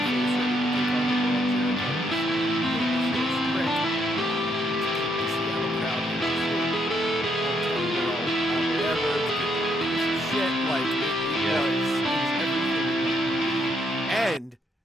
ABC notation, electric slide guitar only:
X:1
M:6/8
L:1/16
Q:3/8=58
K:Am
V:1 name="Electric slide guitar"
B,8- B,2 z2 | E3 C B,2 C3 D E2 | G8- G2 z2 | E3 ^G A2 G3 F2 z |
E3 ^G A2 G3 E2 z | C3 E G2 E4 D2 | E8 z4 |]